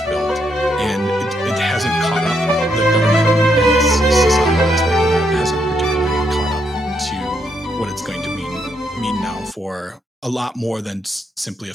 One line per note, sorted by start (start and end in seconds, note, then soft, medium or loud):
0.07 0.91 D2 medium
0.07 0.91 F#4 medium
0.07 0.15 D5 medium
0.07 0.30 D5 medium
0.07 0.92 F#5 medium
0.29 0.34 C5 medium
0.29 0.41 C5 medium
0.41 0.52 D5 medium
0.51 0.73 C5 loud
0.51 0.73 C5 medium
0.73 0.84 B4 medium
0.84 0.95 A4 medium
0.84 0.96 A4 medium
0.95 1.81 G2 medium
0.95 1.81 G4 medium
0.95 1.27 B4 loud
0.95 1.28 B4 medium
0.95 1.78 G5 medium
1.28 1.39 C5 medium
1.39 1.50 D5 loud
1.39 1.50 D5 medium
1.50 1.61 E5 medium
1.50 1.55 E5 medium
1.61 1.82 F#5 loud
1.61 1.83 F#5 medium
1.81 2.68 E2 medium
1.81 2.26 G#4 medium
1.81 2.04 G#5 loud
1.81 2.65 D6 medium
2.04 2.15 E5 medium
2.04 2.09 E5 loud
2.15 2.20 F#5 medium
2.15 2.20 F#5 loud
2.26 2.70 F#4 medium
2.26 2.34 E5 loud
2.26 2.48 E5 loud
2.48 2.52 D5 loud
2.48 2.59 D5 loud
2.59 2.69 C5 loud
2.59 2.64 C5 loud
2.70 3.57 A1 medium
2.70 3.55 E4 loud
2.70 3.02 C5 loud
2.70 3.53 C6 medium
3.03 3.14 D5 loud
3.13 3.18 E5 loud
3.13 3.25 E5 loud
3.25 3.35 C5 loud
3.25 3.29 C5 loud
3.36 3.57 C5 loud
3.36 3.44 C5 loud
3.57 4.41 D2 loud
3.57 4.00 D4 loud
3.57 3.90 B4 loud
3.57 3.89 B4 loud
3.57 3.98 C6 loud
3.90 4.01 A4 medium
3.90 4.01 A4 loud
4.00 4.44 F#4 loud
4.00 4.11 C5 loud
4.00 4.12 C5 loud
4.00 4.44 C6 loud
4.13 4.17 B4 loud
4.13 4.23 B4 loud
4.23 4.45 A4 loud
4.45 5.36 E2 loud
4.45 4.90 E4 loud
4.45 4.49 G4 loud
4.45 4.57 G4 loud
4.45 5.36 G5 loud
4.57 4.68 C5 loud
4.57 4.62 C5 loud
4.68 4.90 B4 loud
4.68 4.91 B4 medium
4.90 5.35 G4 loud
4.90 5.24 A4 loud
5.24 5.36 G4 medium
5.24 5.36 G4 loud
5.36 6.99 D2 medium
5.36 6.74 F#4 loud
5.36 6.74 F#4 medium
5.36 6.74 A4 medium
5.36 5.77 A5 medium
5.84 5.92 D6 loud
6.05 6.17 B5 medium
6.18 6.29 C6 medium
6.28 6.51 B5 medium
6.51 6.63 A5 medium
6.63 6.74 G5 medium
6.74 6.79 A3 medium
6.74 6.85 A4 medium
6.74 7.20 F#5 medium
6.74 6.79 A5 medium
6.85 6.90 G3 soft
6.85 6.97 G4 soft
6.85 6.98 G5 medium
6.97 7.05 A3 medium
6.97 7.19 A4 medium
6.97 7.20 A5 medium
7.19 8.04 G1 soft
7.19 7.31 B3 medium
7.19 7.62 D4 soft
7.19 7.61 G4 soft
7.19 7.31 B4 soft
7.19 7.31 B5 medium
7.31 7.42 C4 soft
7.31 7.42 C5 soft
7.31 7.43 C6 medium
7.42 7.65 D4 soft
7.42 7.51 D5 soft
7.42 7.64 D6 medium
7.64 7.98 B3 soft
7.64 8.08 D4 soft
7.64 8.08 G4 soft
7.64 7.97 B4 soft
7.64 7.97 B5 medium
7.98 8.09 C4 soft
7.98 8.09 C5 soft
7.98 8.09 C6 medium
8.07 8.97 F#1 soft
8.07 8.97 C4 soft
8.07 8.41 D4 medium
8.07 8.95 A4 soft
8.07 8.42 D5 medium
8.07 8.40 D6 medium
8.42 8.53 C4 soft
8.42 8.46 C5 soft
8.42 8.53 C6 medium
8.52 8.57 E4 medium
8.52 8.57 E5 medium
8.52 8.64 E6 medium
8.64 8.68 D4 soft
8.64 8.69 D5 soft
8.64 8.75 D6 soft
8.74 8.97 C4 medium
8.74 8.96 C5 medium
8.74 8.96 C6 medium
8.96 9.52 G1 soft
8.96 9.19 B3 medium
8.96 9.52 B3 soft
8.96 9.52 G4 soft
8.96 9.19 B4 medium
8.96 9.19 B5 medium
9.19 9.52 A3 medium
9.19 9.52 A4 medium
9.19 9.52 A5 medium